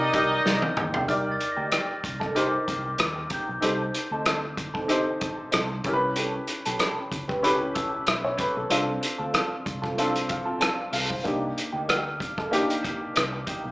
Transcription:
Already playing: grand piano D#4 G4 A#4 D5, violin section D#4 D#5
0.13 fingered electric bass C2, clean electric guitar A#3 D#4 G4, grand piano D#4 G4 A#4 D#5, glockenspiel G6, kick, closed hi-hat
0.31 muted clean electric guitar stroke
0.45 fingered electric bass C2, muted clean electric guitar stroke, snare
0.62 muted clean electric guitar stroke, high tom
0.76 fingered electric bass D#2, clean electric guitar A#3 D#4 G4, mid tom
0.93 fingered electric bass C2, clean electric guitar A#3 D#4 G4, floor tom
1.07 fingered electric bass C2, clean electric guitar A#3 D#4 G4, grand piano D#4 G4 A#4 D5, glockenspiel F6, kick, closed hi-hat
1.32 glockenspiel A6
1.39 muted clean electric guitar stroke, closed hi-hat
1.52 glockenspiel A#6
1.57 fingered electric bass D2, clean electric guitar A#3 D#4 G4
1.71 clean electric guitar A#3 D#4 G4, cross-stick, closed hi-hat
2.04 fingered electric bass C2, muted clean electric guitar stroke, kick, closed hi-hat
2.20 clean electric guitar A#3 D#4 A4, kick, cross-stick
2.35 clean electric guitar A#3 D#4 G4, grand piano D#4 G4 A#4 C5, closed hi-hat
2.40 glockenspiel D6
2.53 muted clean electric guitar stroke
2.67 fingered electric bass C2, clean electric guitar A#3 D#4 G4, kick, closed hi-hat
2.86 muted clean electric guitar stroke
2.98 fingered electric bass D#2, muted clean electric guitar stroke, cross-stick, closed hi-hat
3.16 muted clean electric guitar stroke
3.30 clean electric guitar A#3 D#4 G4, kick, closed hi-hat
3.34 glockenspiel G6
3.48 fingered electric bass B1, muted clean electric guitar stroke
3.61 fingered electric bass C2, clean electric guitar C4 D#4 A4, grand piano D#4 G4 A4 C5, closed hi-hat
3.94 muted clean electric guitar stroke, closed hi-hat
4.11 fingered electric bass D2, clean electric guitar C4 D#4 A4
4.25 clean electric guitar C4 D#4 A4, cross-stick, closed hi-hat
4.57 muted clean electric guitar stroke, kick, closed hi-hat
4.74 clean electric guitar C4 D#4 A4, kick
4.88 clean electric guitar C4 D#4 A4, grand piano D#4 G4 A4 C5, closed hi-hat
5.06 muted clean electric guitar stroke
5.20 clean electric guitar C4 D#4 A4, kick, closed hi-hat
5.38 muted clean electric guitar stroke
5.51 fingered electric bass C2, clean electric guitar C4 D#4 A4, cross-stick, closed hi-hat
5.70 muted clean electric guitar stroke
5.84 fingered electric bass C2, clean electric guitar C#4 G4 A4, grand piano C#4 E4 G4 A#4, kick, closed hi-hat
5.93 grand piano B4
6.02 muted clean electric guitar stroke
6.15 clean electric guitar C#4 G4 A4, closed hi-hat
6.47 muted clean electric guitar stroke, closed hi-hat
6.65 fingered electric bass B1, clean electric guitar C#4 G4 A4, closed hi-hat
6.79 clean electric guitar C#4 G4 A4, cross-stick, closed hi-hat
7.11 fingered electric bass C#2, muted clean electric guitar stroke, kick, closed hi-hat
7.28 clean electric guitar C#4 G4 B4, kick, cross-stick
7.43 grand piano C#4 E4 G4 B4, clean electric guitar C#4 G4 A4, closed hi-hat
7.60 muted clean electric guitar stroke
7.74 clean electric guitar C#4 G4 A4, glockenspiel E6, kick, closed hi-hat
7.92 muted clean electric guitar stroke
8.07 fingered electric bass B1, grand piano E5, muted clean electric guitar stroke, cross-stick, closed hi-hat
8.24 grand piano C#5, muted clean electric guitar stroke
8.38 clean electric guitar C#4 G4 A4, grand piano B4, kick, closed hi-hat
8.57 fingered electric bass B1, grand piano A4, muted clean electric guitar stroke
8.70 fingered electric bass C2, grand piano C4 D4 F4 A4, clean electric guitar C4 F4 A4, closed hi-hat
9.01 muted clean electric guitar stroke, closed hi-hat
9.18 fingered electric bass D2, clean electric guitar C4 F4 A4
9.33 clean electric guitar C4 F4 A4, cross-stick, closed hi-hat
9.66 fingered electric bass C2, muted clean electric guitar stroke, kick, closed hi-hat
9.82 clean electric guitar C4 F4 A4, kick, cross-stick
9.96 clean electric guitar C4 F4 A4, grand piano C4 D4 F4 A4, closed hi-hat
10.15 closed hi-hat
10.28 grand piano F5, muted clean electric guitar stroke, kick, closed hi-hat
10.45 clean electric guitar C4 F4 A4
10.59 clean electric guitar C4 F4 A4, grand piano A5, cross-stick, closed hi-hat
10.77 muted clean electric guitar stroke
10.91 fingered electric bass C2, clean electric guitar C4 F4 A4, grand piano F5, open hi-hat
11.09 grand piano C5, muted clean electric guitar stroke, kick
11.24 fingered electric bass C2, grand piano A#3 D4 D#4 G4, clean electric guitar A#3 D#4 G4, kick, closed hi-hat
11.57 muted clean electric guitar stroke, closed hi-hat
11.73 fingered electric bass D2, clean electric guitar A#3 D#4 G4
11.88 clean electric guitar A#3 D#4 G4, glockenspiel F6, cross-stick, closed hi-hat
12.20 muted clean electric guitar stroke, kick, closed hi-hat
12.38 clean electric guitar A#3 D#4 A4, kick, cross-stick
12.51 clean electric guitar A#3 D#4 G4, grand piano A#3 D4 D#4 G4, closed hi-hat
12.69 muted clean electric guitar stroke, closed hi-hat
12.83 clean electric guitar A#3 D#4 G4, kick, closed hi-hat
13.00 muted clean electric guitar stroke
13.15 fingered electric bass C2, muted clean electric guitar stroke, cross-stick, closed hi-hat
13.33 muted clean electric guitar stroke
13.47 clean electric guitar A#3 D#4 G4, kick, closed hi-hat
13.64 fingered electric bass B1, muted clean electric guitar stroke

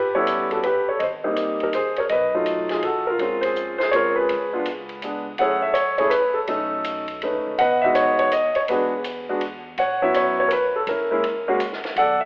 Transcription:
Already playing: upright bass A1, grand piano G4 B4
0.15 grand piano G3 B3 C#4 E4 A4 C#5
0.27 hi-hat pedal, ride
0.51 grand piano F#4 A4, ride
0.63 grand piano G4 B4, ride
0.89 grand piano A4 C#5
0.99 upright bass G#1, grand piano C5 D#5, ride
1.24 grand piano G3 A#3 C4 D#4
1.36 hi-hat pedal, ride
1.60 grand piano G4 A#4, ride
1.73 grand piano G#4 C5, hi-hat pedal, ride
1.96 grand piano A#4 C#5, ride
2.09 upright bass B1, grand piano B4 D#5, ride
2.35 grand piano F#3 A3 D#4 F4
2.46 hi-hat pedal, ride
2.69 grand piano F4 G#4, snare, ride
2.82 upright bass B1, grand piano F#4 A4, ride
3.07 grand piano F4 A#4
3.19 upright bass A#1, grand piano G#3 C4 C#4 F4, ride
3.41 grand piano G#4 C5, ride
3.56 hi-hat pedal
3.78 grand piano C5, snare
3.83 grand piano G#4
3.91 grand piano G#3 C4 C#4 F4 C#5, hi-hat pedal, ride
3.96 grand piano A#4
4.16 grand piano B4
4.21 grand piano G#4
4.29 upright bass C#2, ride
4.53 grand piano G#3 B3 D4 F4
4.65 hi-hat pedal, ride
4.89 ride
5.02 grand piano G#3 B3 D4 G#4, hi-hat pedal, ride
5.38 upright bass F#2, grand piano A3 C#4 E4 G#4 A4 C#5 F#5, ride
5.62 grand piano E5
5.74 grand piano C#5, hi-hat pedal, ride
5.98 grand piano A3 C#4 E4 G#4 C#5, ride
6.10 grand piano B4, hi-hat pedal, ride
6.34 grand piano A4
6.47 upright bass B1, grand piano A3 C#4 D#4 A4, ride
6.84 hi-hat pedal, ride
7.08 ride
7.22 grand piano A3 C#4 D#4 B4, ride
7.34 upright bass C#2
7.47 upright bass D#2
7.58 upright bass E2, grand piano B4 D#5 F#5, ride
7.82 grand piano G#3 B3 D#4 F#4 E5
7.95 grand piano C#5, hi-hat pedal, ride
8.19 grand piano C#5, ride
8.32 grand piano D#5, hi-hat pedal, ride
8.55 grand piano C#5, muted upright bass stroke, ride
8.68 upright bass E2, grand piano G#3 B3 D4 F#4 G#4 B4, ride
9.04 hi-hat pedal, ride
9.29 grand piano G#3 B3 D4 F#4
9.41 ride
9.78 upright bass A1, grand piano C#5 F#5, ride
10.02 grand piano F#3 B3 C#4 E4 E5
10.14 grand piano C#5, hi-hat pedal, ride
10.40 grand piano C#5
10.48 grand piano A#4, hi-hat pedal, ride
10.53 grand piano B4
10.76 grand piano A4
10.87 upright bass F#1, grand piano C#4 E4 A#4, ride
11.11 grand piano G#3 A#3 C#4 E4
11.24 ride
11.48 grand piano G#3 A#3 C#4 F#4
11.60 hi-hat pedal, ride
11.73 snare
11.84 muted upright bass stroke, snare, ride
11.96 upright bass B1, grand piano A4 D5 F#5, ride
12.21 grand piano E5

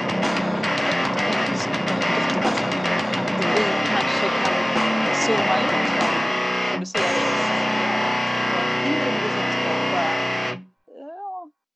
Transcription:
0.08 picked electric bass B0, distorted electric guitar B1 F#2, kick
0.22 picked electric bass B0, distorted electric guitar B1 F#2, snare, crash
0.36 picked electric bass B0, distorted electric guitar B1 F#2, kick
0.63 picked electric bass C1, distorted electric guitar C2 G2, kick
0.77 picked electric bass B0, distorted electric guitar B1 F#2, kick, crash
0.90 picked electric bass F1, distorted electric guitar F2 C3, kick
1.03 picked electric bass B0, distorted electric guitar B1 F#2, kick
1.17 picked electric bass G1, distorted electric guitar G2 D3, kick
1.31 picked electric bass B0, distorted electric guitar B1 F#2, kick, crash
1.45 picked electric bass B0, distorted electric guitar B1 F#2, kick
1.60 picked electric bass B0, distorted electric guitar B1 F#2, kick
1.73 picked electric bass B0, distorted electric guitar B1 F#2, kick
1.87 picked electric bass B0, distorted electric guitar B1 F#2, kick, crash
2.01 picked electric bass C1, distorted electric guitar C2 G2 C3, kick
2.29 picked electric bass B0, distorted electric guitar B1 F#2, kick
2.41 picked electric bass B0, distorted electric guitar B1 F#2
2.45 snare, crash
2.57 picked electric bass B0, distorted electric guitar B1 F#2, kick
2.71 picked electric bass B0, distorted electric guitar B1 F#2, kick
2.84 picked electric bass F1, distorted electric guitar F2 C3, kick
2.99 picked electric bass B0, distorted electric guitar B1 F#2, kick, crash
3.13 picked electric bass B0, distorted electric guitar B1 F#2, kick
3.27 picked electric bass B0, distorted electric guitar B1 F#2, kick
3.41 picked electric bass B0, distorted electric guitar B1 F#2, kick
3.55 picked electric bass D1, distorted electric guitar D2 A2 D3, kick, crash
3.85 picked electric bass B0, distorted electric guitar B1 F#2, kick
3.99 picked electric bass C1, distorted electric guitar C2 G2 C3, kick
4.16 crash
4.45 picked electric bass F1, distorted electric guitar F2 C3 F3, kick
4.76 picked electric bass D1, distorted electric guitar D2 A2 D3, snare
5.06 picked electric bass F#1, distorted electric guitar F#2 C#3 F#3, high tom
5.22 high tom
5.36 picked electric bass B0, distorted electric guitar B1 F#2 B2, mid tom
5.68 picked electric bass D1, distorted electric guitar D2 A2, floor tom
5.83 picked electric bass B0, distorted electric guitar B1 F#2, floor tom
5.97 picked electric bass B0, distorted electric guitar B1 F#2, kick, snare
6.02 distorted electric guitar B2
6.95 picked electric bass B0, distorted electric guitar B1 F#2 B2, kick, crash
6.99 distorted electric guitar B1

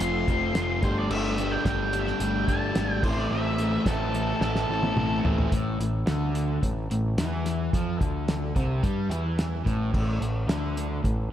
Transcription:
0.00 picked electric bass F1, overdriven electric guitar F3 A3 C4 F4, lead electric guitar C6, closed hi-hat
0.28 picked electric bass F1, overdriven electric guitar F3 A3 C4 F4, kick, closed hi-hat
0.54 picked electric bass F1, overdriven electric guitar F3 A3 C4 F4, snare, closed hi-hat
0.82 picked electric bass G1, overdriven electric guitar G3 A3 D4 G4, lead electric guitar C5, kick, closed hi-hat
0.98 lead electric guitar D5
1.09 picked electric bass G1, overdriven electric guitar G3 A3 D4 G4, lead electric guitar E5, crash
1.38 overdriven electric guitar G3 A3 D4 G4, closed hi-hat
1.52 lead electric guitar G5
1.65 picked electric bass G1, overdriven electric guitar G3 A3 D4 G4, lead electric guitar G5, kick, snare, closed hi-hat
1.93 overdriven electric guitar G3 A3 D4 G4, closed hi-hat
1.99 lead electric guitar E5
2.07 lead electric guitar G5, snare
2.20 picked electric bass G1, overdriven electric guitar G3 A3 D4 G4, closed hi-hat
2.48 overdriven electric guitar G3 A3 D4 G4, lead electric guitar A5, kick, closed hi-hat
2.75 picked electric bass G#1, overdriven electric guitar G3 A3 D4 G4, snare, closed hi-hat
2.93 lead electric guitar G5
3.03 picked electric bass A1, overdriven electric guitar A2 E3 A3 C4 E4, lead electric guitar C5, kick, crash
3.18 lead electric guitar D5
3.31 picked electric bass A1, overdriven electric guitar A2 E3 A3 C4 E4, lead electric guitar E5
3.58 overdriven electric guitar A2 E3 A3 C4 E4, closed hi-hat
3.86 picked electric bass A1, overdriven electric guitar A2 E3 A3 C4 E4, lead electric guitar A4, kick, snare, closed hi-hat
4.14 overdriven electric guitar A2 E3 A3 C4 E4, closed hi-hat
4.41 picked electric bass A1, overdriven electric guitar A2 E3 A3 C4 E4, lead electric guitar A4, snare
4.56 snare
4.68 picked electric bass A1, overdriven electric guitar A2 E3 A3 C4 E4
4.83 high tom
4.96 picked electric bass A1, overdriven electric guitar A2 E3 A3 C4 E4, mid tom
5.24 picked electric bass A1, overdriven electric guitar A2 E3 A3 C4 E4, floor tom
5.38 floor tom
5.52 picked electric bass A1, overdriven electric guitar A2, kick, closed hi-hat
5.79 picked electric bass A1, overdriven electric guitar A2, closed hi-hat
6.06 picked electric bass D2, overdriven electric guitar D3, snare, closed hi-hat
6.35 closed hi-hat
6.63 picked electric bass A1, overdriven electric guitar A2, kick, closed hi-hat
6.90 picked electric bass A1, overdriven electric guitar A2, closed hi-hat
7.18 picked electric bass E2, overdriven electric guitar E3, snare, closed hi-hat
7.46 snare, closed hi-hat
7.73 picked electric bass F2, overdriven electric guitar F3, kick, closed hi-hat
8.00 picked electric bass D2, overdriven electric guitar D3, kick, closed hi-hat
8.28 snare, closed hi-hat
8.55 picked electric bass C2, overdriven electric guitar C3, kick, closed hi-hat
8.83 picked electric bass G2, overdriven electric guitar G3, kick, closed hi-hat
9.09 picked electric bass E2, overdriven electric guitar E3, closed hi-hat
9.39 snare, closed hi-hat
9.65 picked electric bass A1, overdriven electric guitar A2, kick, snare, closed hi-hat
9.93 picked electric bass A1, overdriven electric guitar A2, kick, crash
10.20 picked electric bass A1, overdriven electric guitar A2, closed hi-hat
10.47 picked electric bass D2, overdriven electric guitar D3, snare, closed hi-hat
10.77 closed hi-hat
11.04 picked electric bass A1, overdriven electric guitar A2, kick, closed hi-hat

